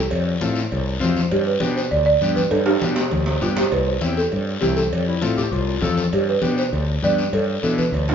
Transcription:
Already playing: A4
0.10 F2, cowbell, high conga, long guiro
0.26 high conga
0.41 A2 C4 F4 A4, high conga, short guiro
0.55 short guiro
0.71 C2, cowbell, long guiro
1.00 F2 C4 F4 C5, high conga, low conga, low timbale, short guiro
1.16 high conga, short guiro
1.31 G2 G4, cowbell, high conga, long guiro
1.46 B4, high conga
1.60 B2 B3 D4 G4, high conga, short guiro
1.76 C5, short guiro
1.91 D2 D5, cowbell, long guiro
2.06 D5
2.21 G2 B3 D4 G4, high conga, short guiro
2.36 B4, high conga, short guiro
2.51 G2 A4, cowbell, high timbale, long guiro
2.66 G4, high conga, high timbale
2.82 B2 B3 D4 G4, high conga, short guiro
2.96 low timbale, short guiro
3.11 D2, cowbell, high conga, long guiro
3.26 low timbale
3.41 G2 B3 D4 F4 G4, low conga, short guiro
3.57 G4, low conga, low timbale, short guiro
3.72 C2 B4, cowbell, high conga, long guiro
3.86 C5, high conga
4.01 E2 C4 E4 G4, high conga, short guiro
4.17 A4, short guiro
4.32 G2, cowbell, long guiro
4.61 C2 C4 E4 G4, high conga, low timbale, short guiro
4.76 A4, high conga, short guiro
4.93 F2, cowbell, high conga, long guiro
5.07 E4, high conga
5.21 A2 C4 F4 A4, high conga, short guiro
5.37 G4, low conga, short guiro
5.52 C2 F4, cowbell, long guiro
5.81 F2 C4 F4 A4, high conga, low conga, low timbale, short guiro
5.97 high conga, short guiro
6.13 G2 G4, cowbell, high conga, long guiro
6.27 B4, high conga
6.42 B2 B3 D4 G4, high conga, short guiro
6.58 C5, short guiro
6.73 D2, cowbell, long guiro
7.03 G2 B3 D4 G4 D5, high conga, short guiro
7.18 short guiro
7.33 G2 A4, cowbell, high conga, long guiro
7.48 high conga
7.63 B2 B3 D4 E4 A4, high conga, short guiro
7.78 B4, high conga, short guiro
7.92 D2, cowbell, long guiro
8.08 F4, low conga, high timbale

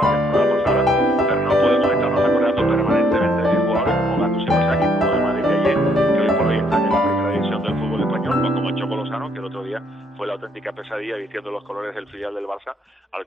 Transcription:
0.02 D2 D5 F5 B5
0.33 G#3 B3 F4 G4 B4 D5
0.65 C2 G4 B4 E5
0.87 B4 E5 G5
0.97 B3 C4 D4 E4
1.19 G4 B4 E5
1.30 G1
1.50 G4 B4 D5
1.61 B3 C4 D4 E4
1.83 G4 B4 E5
1.93 G1 B2
2.16 G4 B4 D5
2.26 B3 C4 D4 E4
2.57 C2 E3 E4 G4 C5
2.88 A3 A#3 C4 D4 E4 D5
3.11 E4 A4 C5
3.20 F2
3.45 A4 D5
3.52 F3 A3 E4
3.75 E5
3.85 C2 E3 A4 C5 F5
4.17 F3 A3 E4
4.48 E2 B4 D5 G5
4.72 E5
4.79 E3 G3 D4 G5
5.01 G4 B4 E5
5.12 B1 B2
5.43 E3 G3 D4 D5
5.65 E4 G4 C#5
5.76 A1 C#3
5.86 C#5
5.96 G4 D5
6.08 G3 A3 C#4
6.29 G4 C#5 E5
6.39 E1 E2
6.72 G3 A3 C#4 A5
6.91 D5 F5 B5
7.03 G2
7.34 F3 G3 B3
7.68 D2
7.99 F3 G3 B3
8.25 C3
8.29 B3 D4 E6
8.37 E4

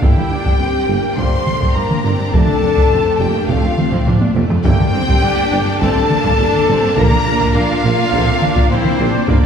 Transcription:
0.01 G1 G2 D3 A#3 D4 E4 G4 D5 G5, taiko
0.16 G2, taiko mid
0.30 G1 G2 D4
0.46 G2, taiko
0.59 G1 G2 C4
0.74 G2
0.88 G1 G2 A#3
1.03 G2
1.16 G1 G2 D3 G3 A#3 C5 C6, taiko
1.32 G2
1.47 A3, taiko mid
1.60 G2, taiko
1.73 G1 G2 A#3 A#4 A#5
1.90 taiko mid
2.03 G1 G2 C4
2.18 G2
2.32 F1 F2 D3 A3 D4 A4 A5, taiko
2.48 F2, taiko mid
2.61 F1 F2 D4
2.76 F2, taiko
2.90 F1 F2 C4
3.05 F2
3.19 F1 F2 A#3 G4 G5
3.34 F2
3.48 F1 F2 D3 A3 F4 F5, taiko
3.63 F2
3.78 C4, taiko mid
3.92 F2, taiko
4.06 F1 F2 D4, taiko low-mid
4.22 taiko high
4.35 F1 F2 A3, taiko high
4.50 F2, taiko low
4.63 G1 G2 D3 A3 A#3 D4 G4 A4 D5 G5, taiko
4.79 G2, taiko mid
4.94 G1 G2 C4
5.07 G2, taiko
5.22 G1 G2 D4
5.37 G2
5.51 G1 G2
5.66 G2
5.80 G1 G2 D3 A3 C4 A4 A5, taiko
5.95 G2
6.10 A#3, taiko mid
6.24 G2, taiko
6.38 G1 G2 D4
6.54 taiko mid
6.68 G1 G2 C4
6.82 G2
6.95 A#1 A#2 D3 A#3 A#4 A#5, taiko
7.11 A#2, taiko mid
7.25 A#1 A#2
7.39 A#2, taiko
7.53 A#1 A#2 D4 F4 F5
7.68 A#2
7.83 A#1 A#2 A#3
7.99 A#2
8.12 A#1 A#2 D3 A#3 C4, taiko
8.27 A#2
8.42 D4, taiko mid
8.56 A#2, taiko
8.68 A#1 A#2 C4 E4 C5
8.84 taiko mid
8.99 A#1 A#2 D4
9.13 A#2
9.27 G1 G2 D3 A#3 D4 A4 D5, taiko
9.42 G2

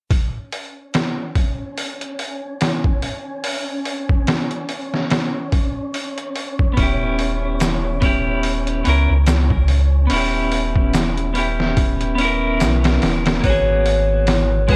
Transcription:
0.10 C#4 C#5, kick, open hi-hat
0.52 open hi-hat
0.94 snare, open hi-hat
1.36 kick, open hi-hat
1.78 open hi-hat
2.01 closed hi-hat
2.19 open hi-hat
2.61 snare, open hi-hat
2.84 kick
3.02 open hi-hat
3.44 open hi-hat
3.85 open hi-hat
4.09 kick
4.27 snare, open hi-hat
4.51 closed hi-hat
4.69 open hi-hat
4.94 snare
5.10 snare, open hi-hat
5.52 kick, open hi-hat
5.94 open hi-hat
6.18 closed hi-hat
6.36 open hi-hat
6.59 kick
6.74 B3 C#4, kick, open hi-hat
6.78 D#1 E4
6.83 G4
7.19 open hi-hat
7.60 snare, open hi-hat, shaker
8.01 B3 C#4 E4, kick, open hi-hat
8.05 G4
8.43 open hi-hat
8.67 closed hi-hat
8.84 C#2 B3 C#4 E4, open hi-hat
8.89 A#4
9.10 C#2
9.27 snare, open hi-hat, shaker
9.51 kick
9.68 open hi-hat
10.07 B3 C#4, open hi-hat
10.12 D#1 E4
10.16 G4
10.52 open hi-hat
10.76 kick
10.94 snare, open hi-hat, shaker
11.18 closed hi-hat
11.34 B3 C#4 E4, open hi-hat
11.38 G4
11.60 snare
11.77 kick, open hi-hat
12.01 closed hi-hat
12.15 B3 C#4, open hi-hat
12.21 E4 A#4
12.60 B1, snare, open hi-hat, shaker
12.84 snare, open hi-hat
13.02 D#1, snare, open hi-hat
13.26 snare, open hi-hat
13.40 G#1 A#3 B3, kick, open hi-hat
13.45 F#4 C#5
13.50 G#4
13.86 open hi-hat
14.27 snare, open hi-hat
14.68 G#3 B3 F#4 B4, kick, open hi-hat
14.72 G#4

